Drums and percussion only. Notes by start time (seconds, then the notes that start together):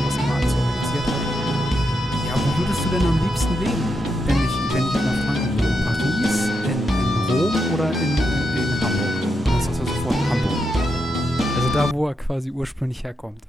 0.18 open hi-hat
0.42 kick, open hi-hat
0.83 open hi-hat
1.07 snare, open hi-hat
1.28 snare
1.47 open hi-hat
1.72 kick, open hi-hat
2.12 open hi-hat
2.36 snare, open hi-hat
2.76 open hi-hat
3.00 kick, open hi-hat
3.41 kick, open hi-hat
3.65 snare, open hi-hat
4.06 open hi-hat
4.30 kick, open hi-hat
4.70 open hi-hat
4.94 snare, open hi-hat
5.34 open hi-hat
5.59 kick, open hi-hat
5.99 open hi-hat
6.23 snare, open hi-hat
6.45 snare
6.64 open hi-hat
6.88 kick, open hi-hat
7.30 open hi-hat
7.54 snare, open hi-hat
7.94 open hi-hat
8.17 kick, open hi-hat
8.58 open hi-hat
8.81 snare, open hi-hat
9.21 open hi-hat
9.46 kick, open hi-hat
9.86 open hi-hat
10.10 snare, open hi-hat
10.49 open hi-hat
10.74 kick, open hi-hat
11.14 open hi-hat
11.39 snare, open hi-hat
11.78 open hi-hat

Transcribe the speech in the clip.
das immer alles organisiert hat, ja, wo würdest du denn am liebsten leben, wenn dich, wenn dich einer fragen würde? In Paris, in, in Rom oder in, äh, in Hamburg? Und dann sagt er sofort Hamburg. Also da, wo er quasi ursprünglich herkommt.